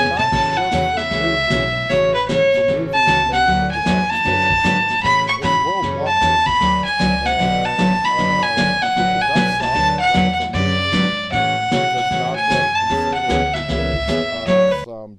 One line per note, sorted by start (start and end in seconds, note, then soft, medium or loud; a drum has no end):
0.00 0.17 E1 loud
0.00 0.16 G#5 loud
0.06 mid tom medium
0.18 0.59 A5 loud
0.18 mid tom medium
0.32 0.71 A1 medium
0.32 0.54 C#3 medium
0.32 0.54 E3 medium
0.32 0.55 A3 medium
0.32 0.55 C#4 medium
0.32 0.55 F#4 medium
0.32 brush sweep soft
0.32 kick medium
0.32 snare soft
0.32 crash medium
0.57 0.99 F#5 loud
0.71 1.10 E2 medium
0.71 0.84 C#3 medium
0.71 0.84 E3 medium
0.71 0.84 A3 medium
0.71 0.84 C#4 medium
0.71 0.84 F#4 medium
0.71 kick soft
0.71 snare medium
0.71 hi-hat pedal medium
0.97 1.91 E5 loud
0.97 snare soft
1.11 1.49 C#2 medium
1.11 1.33 C#3 medium
1.11 1.33 E3 medium
1.11 1.33 A3 medium
1.11 1.33 C#4 soft
1.11 1.33 F#4 medium
1.11 brush sweep soft
1.11 kick soft
1.11 snare soft
1.50 1.88 B1 medium
1.50 1.62 C#3 medium
1.50 1.62 E3 medium
1.50 1.62 A3 medium
1.50 1.62 C#4 medium
1.50 1.62 F#4 medium
1.50 kick soft
1.50 snare medium
1.50 hi-hat pedal medium
1.90 2.28 A1 medium
1.90 2.12 C#3 medium
1.90 2.12 E3 medium
1.90 2.12 A3 medium
1.90 2.12 C#4 medium
1.90 2.12 F#4 medium
1.90 2.14 C#5 loud
1.90 brush sweep medium
1.90 kick soft
1.90 snare soft
2.14 2.28 B4 medium
2.28 2.67 G#1 medium
2.28 2.40 C#3 medium
2.28 2.41 E3 medium
2.28 2.41 A3 medium
2.28 2.41 C#4 medium
2.28 2.41 F#4 medium
2.28 2.65 C#5 medium
2.28 kick soft
2.28 snare medium
2.28 hi-hat pedal medium
2.54 snare soft
2.68 3.06 A1 medium
2.68 2.90 C#3 medium
2.68 2.90 E3 medium
2.68 2.90 A3 medium
2.68 2.90 C#4 medium
2.68 2.90 F#4 medium
2.68 brush sweep medium
2.68 kick soft
2.68 snare soft
2.93 3.30 A5 loud
3.06 3.45 C#2 loud
3.06 3.18 C#3 medium
3.06 3.19 E3 medium
3.06 3.19 A3 medium
3.06 3.19 C#4 medium
3.06 3.19 F#4 loud
3.06 kick soft
3.06 snare medium
3.06 hi-hat pedal medium
3.32 3.69 F#5 loud
3.32 snare soft
3.46 3.85 D2 medium
3.46 3.68 D3 medium
3.46 3.69 F#3 medium
3.46 3.69 A3 medium
3.46 3.69 D4 medium
3.46 3.69 F#4 medium
3.46 3.69 B4 medium
3.46 brush sweep soft
3.46 kick soft
3.46 snare soft
3.72 4.11 G#5 loud
3.86 4.24 E2 medium
3.86 3.97 D3 medium
3.86 3.98 F#3 medium
3.86 3.98 A3 medium
3.86 3.98 D4 medium
3.86 3.98 F#4 medium
3.86 3.98 B4 medium
3.86 kick soft
3.86 snare medium
3.86 hi-hat pedal medium
4.10 5.03 A5 loud
4.10 snare soft
4.24 4.63 F#2 loud
4.24 4.46 D3 soft
4.24 4.47 F#3 medium
4.24 4.47 A3 medium
4.24 4.47 D4 medium
4.24 4.47 F#4 medium
4.24 4.47 B4 medium
4.24 brush sweep soft
4.24 kick soft
4.24 snare soft
4.50 kick medium
4.63 5.02 G#2 loud
4.63 4.75 D3 medium
4.63 4.76 F#3 medium
4.63 4.76 A3 medium
4.63 4.76 D4 medium
4.63 4.76 F#4 medium
4.63 4.76 B4 medium
4.63 kick soft
4.63 snare medium
4.63 hi-hat pedal medium
4.90 snare soft
5.03 5.42 A2 medium
5.03 5.25 C#3 medium
5.03 5.25 E3 medium
5.03 5.25 A3 medium
5.03 5.26 C#4 medium
5.03 5.26 F#4 medium
5.03 5.27 B5 loud
5.03 brush sweep medium
5.03 kick soft
5.03 snare soft
5.28 5.35 C#6 loud
5.42 5.66 G#2 medium
5.42 5.54 C#3 medium
5.42 5.54 E3 medium
5.42 5.54 A3 medium
5.42 5.55 C#4 medium
5.42 5.55 F#4 medium
5.42 5.79 B5 medium
5.42 kick soft
5.42 snare medium
5.42 hi-hat pedal medium
5.69 muted upright bass stroke soft
5.82 6.20 F#2 medium
5.82 6.04 C#3 medium
5.82 6.04 E3 medium
5.82 6.04 A3 medium
5.82 6.04 C#4 medium
5.82 6.05 F#4 medium
5.82 brush sweep soft
5.82 kick soft
5.82 snare soft
6.06 6.48 A5 loud
6.21 6.59 E2 medium
6.21 6.33 C#3 medium
6.21 6.33 E3 medium
6.21 6.33 A3 medium
6.21 6.33 C#4 medium
6.21 6.34 F#4 medium
6.21 kick soft
6.21 snare medium
6.21 hi-hat pedal medium
6.46 6.84 B5 loud
6.46 kick medium
6.46 snare soft
6.60 6.84 D2 medium
6.60 6.82 D3 medium
6.60 6.82 F#3 medium
6.60 6.83 A3 medium
6.60 6.83 D4 medium
6.60 6.83 F#4 medium
6.60 6.83 B4 medium
6.60 brush sweep soft
6.60 kick soft
6.60 snare soft
6.85 7.27 G#5 loud
6.85 muted upright bass stroke soft
6.99 7.38 C#2 medium
6.99 7.11 D3 medium
6.99 7.11 F#3 medium
6.99 7.11 A3 medium
6.99 7.11 D4 medium
6.99 7.11 F#4 medium
6.99 7.12 B4 medium
6.99 kick soft
6.99 snare medium
6.99 hi-hat pedal medium
7.25 7.66 F#5 loud
7.25 snare soft
7.39 7.77 B1 medium
7.39 7.61 D3 medium
7.39 7.61 F#3 medium
7.39 7.61 A3 medium
7.39 7.61 D4 medium
7.39 7.61 F#4 medium
7.39 7.61 B4 medium
7.39 brush sweep soft
7.39 kick soft
7.39 snare soft
7.65 8.06 A5 loud
7.78 8.02 A1 medium
7.78 7.90 D3 medium
7.78 7.90 F#3 medium
7.78 7.90 A3 medium
7.78 7.90 D4 medium
7.78 7.90 F#4 medium
7.78 7.90 B4 medium
7.78 kick soft
7.78 snare medium
7.78 hi-hat pedal medium
8.04 8.44 B5 loud
8.04 muted upright bass stroke soft
8.04 snare soft
8.17 8.56 F#1 medium
8.17 8.39 D3 medium
8.17 8.39 F#3 medium
8.17 8.40 A3 medium
8.17 8.40 D4 medium
8.17 8.40 F#4 medium
8.17 8.40 B4 medium
8.17 brush sweep soft
8.17 kick soft
8.17 snare soft
8.42 8.84 G#5 loud
8.57 8.80 G#1 medium
8.57 8.68 D3 medium
8.57 8.69 F#3 medium
8.57 8.69 A3 medium
8.57 8.69 D4 medium
8.57 8.69 F#4 medium
8.57 8.69 B4 medium
8.57 kick soft
8.57 snare medium
8.57 hi-hat pedal medium
8.82 9.22 F#5 loud
8.82 snare soft
8.96 9.34 A1 medium
8.96 9.18 D3 medium
8.96 9.18 F#3 medium
8.96 9.18 A3 medium
8.96 9.18 D4 medium
8.96 9.19 F#4 medium
8.96 9.19 B4 medium
8.96 brush sweep soft
8.96 kick soft
8.96 snare soft
9.21 9.62 G#5 loud
9.35 9.74 B1 medium
9.35 9.47 D3 medium
9.35 9.47 F#3 medium
9.35 9.47 A3 medium
9.35 9.47 D4 medium
9.35 9.48 F#4 medium
9.35 9.48 B4 medium
9.35 kick soft
9.35 snare medium
9.35 hi-hat pedal medium
9.60 9.99 A5 loud
9.60 snare soft
9.74 10.13 D2 medium
9.74 9.96 D3 medium
9.74 9.96 F#3 medium
9.74 9.96 A3 medium
9.74 9.97 D4 medium
9.74 9.97 F#4 medium
9.74 9.97 B4 medium
9.74 brush sweep soft
9.74 kick soft
9.74 snare soft
10.00 10.36 F#5 loud
10.14 10.52 E2 medium
10.14 10.25 D3 medium
10.14 10.26 F#3 medium
10.14 10.26 A3 medium
10.14 10.26 D4 medium
10.14 10.26 F#4 medium
10.14 10.26 B4 loud
10.14 kick soft
10.14 snare medium
10.14 hi-hat pedal medium
10.39 snare soft
10.53 10.92 F#2 loud
10.53 10.75 D3 medium
10.53 10.75 F#3 medium
10.53 10.75 A3 medium
10.53 10.76 D4 medium
10.53 10.76 F#4 medium
10.53 10.76 B4 medium
10.53 11.28 D5 loud
10.53 brush sweep soft
10.53 kick soft
10.53 snare soft
10.92 11.31 G#2 loud
10.92 11.04 D3 medium
10.92 11.04 F#3 medium
10.92 11.04 A3 medium
10.92 11.04 D4 medium
10.92 11.05 F#4 medium
10.92 11.05 B4 loud
10.92 kick soft
10.92 snare medium
10.92 hi-hat pedal medium
11.32 11.70 A2 medium
11.32 11.54 C#3 medium
11.32 11.54 E3 medium
11.32 11.54 A3 medium
11.32 11.54 C#4 medium
11.32 11.55 F#4 medium
11.32 12.32 F#5 loud
11.32 brush sweep soft
11.32 kick soft
11.32 snare soft
11.71 12.10 B2 medium
11.71 11.83 C#3 medium
11.71 11.83 E3 medium
11.71 11.83 A3 medium
11.71 11.83 C#4 medium
11.71 11.83 F#4 medium
11.71 kick soft
11.71 snare medium
11.71 hi-hat pedal soft
11.96 snare soft
12.10 12.49 A2 medium
12.10 12.33 C#3 medium
12.10 12.33 E3 medium
12.10 12.33 A3 medium
12.10 12.33 C#4 medium
12.10 12.33 F#4 medium
12.10 brush sweep soft
12.10 kick soft
12.10 snare soft
12.36 12.76 G#5 loud
12.50 12.88 F#2 medium
12.50 12.61 C#3 medium
12.50 12.62 E3 medium
12.50 12.62 A3 medium
12.50 12.62 C#4 medium
12.50 12.62 F#4 medium
12.50 kick soft
12.50 snare medium
12.50 hi-hat pedal medium
12.75 13.14 A5 medium
12.89 13.28 E2 medium
12.89 13.11 E3 medium
12.89 13.12 B3 medium
12.89 13.12 C#4 medium
12.89 13.12 G#4 medium
12.89 brush sweep soft
12.89 kick soft
12.89 snare soft
13.14 13.55 F#5 loud
13.29 13.67 D2 medium
13.29 13.40 E3 medium
13.29 13.41 B3 medium
13.29 13.41 C#4 medium
13.29 13.41 G#4 medium
13.29 kick soft
13.29 snare medium
13.29 hi-hat pedal medium
13.54 14.47 E5 loud
13.54 snare soft
13.68 14.06 C#2 medium
13.68 13.90 E3 medium
13.68 13.90 B3 medium
13.68 13.90 C#4 medium
13.68 13.91 G#4 medium
13.68 brush sweep medium
13.68 kick soft
13.68 snare soft
13.93 kick medium
14.07 14.46 E2 medium
14.07 14.19 E3 medium
14.07 14.19 B3 medium
14.07 14.19 C#4 medium
14.07 14.20 G#4 medium
14.07 kick soft
14.07 snare medium
14.07 hi-hat pedal soft
14.47 14.85 D2 medium
14.47 14.68 D3 medium
14.47 14.68 F#3 medium
14.47 14.69 A3 medium
14.47 14.69 D4 medium
14.47 14.69 F#4 medium
14.47 14.69 B4 medium
14.47 14.73 C#5 medium
14.47 brush sweep soft
14.47 kick soft
14.47 snare soft
14.71 14.85 B4 medium